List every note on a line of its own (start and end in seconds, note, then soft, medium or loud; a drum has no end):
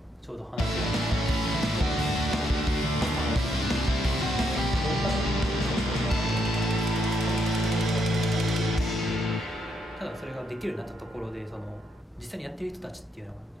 0.58 0.72 A1 medium
0.58 0.74 A2 medium
0.58 0.75 E3 medium
0.58 0.77 A3 medium
0.58 0.84 E4 medium
0.58 0.84 E5 medium
0.58 kick loud
0.58 open hi-hat medium
0.76 0.90 A1 medium
0.76 0.92 A2 medium
0.76 0.93 E3 medium
0.76 0.94 A3 medium
0.85 1.10 D4 medium
0.85 1.09 D5 medium
0.93 1.07 A1 medium
0.93 1.09 A2 medium
0.93 1.10 E3 medium
0.93 1.11 A3 medium
0.93 snare loud
0.93 open hi-hat medium
1.10 1.24 A1 medium
1.10 1.26 A2 medium
1.10 1.27 E3 medium
1.10 1.28 A3 loud
1.10 1.52 C#4 medium
1.10 1.56 C#5 medium
1.10 kick medium
1.27 1.41 A1 medium
1.27 1.43 A2 medium
1.27 1.44 E3 medium
1.27 1.44 A3 medium
1.27 kick loud
1.27 open hi-hat medium
1.44 1.58 A1 medium
1.44 1.60 A2 medium
1.44 1.61 E3 medium
1.44 1.62 A3 medium
1.54 1.79 E4 medium
1.54 1.80 E5 medium
1.62 1.75 A1 medium
1.62 1.79 A2 medium
1.62 1.79 E3 medium
1.62 1.79 A3 loud
1.62 snare loud
1.62 open hi-hat medium
1.79 1.93 D2 loud
1.79 1.95 D3 medium
1.79 1.96 A3 loud
1.79 1.96 D4 loud
1.79 2.80 F#4 medium
1.79 2.80 F#5 loud
1.79 kick loud
1.96 2.10 D2 medium
1.96 2.13 D3 loud
1.96 2.14 A3 medium
1.96 2.14 D4 loud
1.96 open hi-hat medium
2.14 2.28 D2 medium
2.14 2.30 D3 medium
2.14 2.31 A3 medium
2.14 2.31 D4 medium
2.31 2.45 D2 medium
2.31 2.47 D3 medium
2.31 2.48 A3 medium
2.31 2.48 D4 medium
2.31 snare loud
2.31 open hi-hat medium
2.49 2.62 D2 loud
2.49 2.65 D3 medium
2.49 2.66 A3 medium
2.49 2.66 D4 loud
2.49 kick medium
2.66 2.80 D2 medium
2.66 2.81 D3 medium
2.66 2.82 A3 medium
2.66 2.82 D4 medium
2.66 kick loud
2.66 open hi-hat medium
2.82 2.96 D2 medium
2.82 2.99 D3 medium
2.82 3.00 A3 medium
2.82 3.00 D4 loud
3.00 3.13 D2 medium
3.00 3.17 D3 medium
3.00 3.17 A3 medium
3.00 3.18 D4 medium
3.00 snare loud
3.00 open hi-hat medium
3.18 3.30 D2 medium
3.18 3.34 D3 medium
3.18 3.35 A3 medium
3.18 3.35 D4 loud
3.34 3.48 C2 loud
3.34 3.51 C3 medium
3.34 3.52 G3 medium
3.34 3.52 C4 medium
3.34 3.60 E4 medium
3.34 3.60 E5 medium
3.34 kick loud
3.34 open hi-hat medium
3.52 3.65 C2 medium
3.52 3.68 C3 medium
3.52 3.70 G3 medium
3.52 3.70 C4 medium
3.62 3.85 D4 medium
3.62 3.86 D5 medium
3.69 3.83 C2 medium
3.69 3.85 C3 medium
3.69 3.87 G3 medium
3.69 3.87 C4 medium
3.69 snare loud
3.69 open hi-hat medium
3.86 4.00 C2 medium
3.86 4.03 C3 medium
3.86 4.04 G3 loud
3.86 4.04 C4 loud
3.86 4.19 E4 medium
3.86 4.22 E5 loud
3.86 kick medium
4.04 4.17 C2 medium
4.04 4.20 C3 medium
4.04 4.20 G3 medium
4.04 4.21 C4 loud
4.04 kick loud
4.04 open hi-hat medium
4.21 4.34 C2 medium
4.21 4.38 C3 medium
4.21 4.38 G3 medium
4.21 4.39 C4 medium
4.21 4.53 F#4 medium
4.21 4.58 F#5 loud
4.39 4.52 C2 loud
4.39 4.55 C3 medium
4.39 4.56 G3 medium
4.39 4.57 C4 loud
4.39 snare loud
4.39 open hi-hat medium
4.56 4.69 A#1 loud
4.56 4.72 C3 medium
4.56 4.73 G3 medium
4.56 4.73 C4 medium
4.56 5.73 G4 medium
4.56 5.74 G5 loud
4.73 4.86 B1 medium
4.73 4.89 G2 medium
4.73 4.91 D3 medium
4.73 4.91 G3 medium
4.73 kick loud
4.73 snare medium
4.91 5.03 B1 medium
4.91 5.05 G2 medium
4.91 5.06 D3 medium
4.91 5.07 G3 medium
5.07 5.21 B1 medium
5.07 5.23 G2 medium
5.07 5.24 D3 medium
5.07 5.24 G3 medium
5.07 snare medium
5.24 5.38 B1 medium
5.24 5.40 G2 medium
5.24 5.41 D3 medium
5.24 5.41 G3 medium
5.41 5.55 B1 medium
5.41 5.57 G2 medium
5.41 5.57 D3 loud
5.41 5.58 G3 medium
5.41 kick loud
5.41 snare medium
5.58 5.72 B1 medium
5.58 5.74 G2 medium
5.58 5.74 D3 medium
5.58 5.75 G3 medium
5.58 snare medium
5.75 5.90 B1 medium
5.75 5.90 G2 medium
5.75 5.91 D3 medium
5.75 5.92 G3 medium
5.75 snare loud
5.92 6.07 B1 medium
5.92 6.09 G2 medium
5.92 6.08 D3 medium
5.92 6.10 G3 medium
5.92 snare medium
6.09 8.81 A1 loud
6.09 9.35 A2 medium
6.09 9.35 E3 loud
6.09 8.80 A5 medium
6.09 kick loud
6.09 crash medium
6.13 9.35 A3 medium
6.29 crash soft
6.37 ride soft
6.45 crash medium
6.54 ride medium
6.62 crash medium
6.70 ride medium
6.78 crash medium
6.87 ride medium
6.96 crash medium
7.04 ride medium
7.12 crash medium
7.20 ride medium
7.29 crash medium
7.37 ride medium
7.46 crash medium
7.55 ride medium
7.63 crash medium
7.72 ride medium
7.81 crash medium
7.89 ride medium
7.98 crash medium
8.06 ride medium
8.14 crash medium
8.23 ride medium
8.31 crash medium
8.40 ride medium
8.48 crash medium
8.56 ride medium
8.78 kick loud
8.78 crash loud